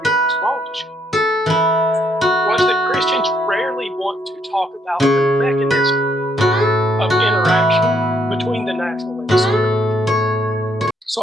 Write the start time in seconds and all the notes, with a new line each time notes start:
Already playing: E3 E4 C#5
0.05 B4
1.13 A4
1.46 E3 E4
2.21 F#4
2.58 F#4
2.94 E4
5.00 C#3 C#5
5.71 B4
6.38 A2 F#4
6.62 A4
7.10 F#4
7.45 E3 E4
7.82 B3
9.29 A2 F#4
9.54 A4
10.07 C#5
10.81 C#5
10.87 C#5